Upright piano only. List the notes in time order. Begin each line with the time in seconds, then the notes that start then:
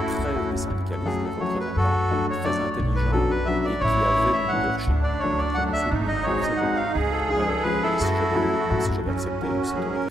0.00 A3 C#4 E4 F#4
0.35 A3 C#4 E4 F#4
1.05 F#3 A3 C#4 F#4 A4
1.41 F#3 A3 C#4 F#4 A4
2.11 F#3 A3 D4 F#4 A4
2.44 F#3 A3 D4 F#4 A4
3.13 F#3 B3 C#4 D4 F#4
3.47 F#3 B3 C#4 D4 F#4
4.17 E3 A3 C#4 E4 A4
4.52 E3 A3 C#4 E4 A4
5.23 F#3 A3 D4 F#4 A4
5.57 F#3 A3 D4 F#4 A4
6.27 G#3 C4 D#4 F#4 G#4
6.61 G#3 C4 D#4 F#4 G#4
7.29 F3 G#3 C#4 F4 G#4
7.64 F3 G#3 C#4 F4 G#4
8.35 F#3 A3 C#4 E4 F#4
8.70 F#3 A3 C#4 E4 F#4
9.41 F#3 A#3 C#4 F#4
9.76 F#3 A#3 C#4 F#4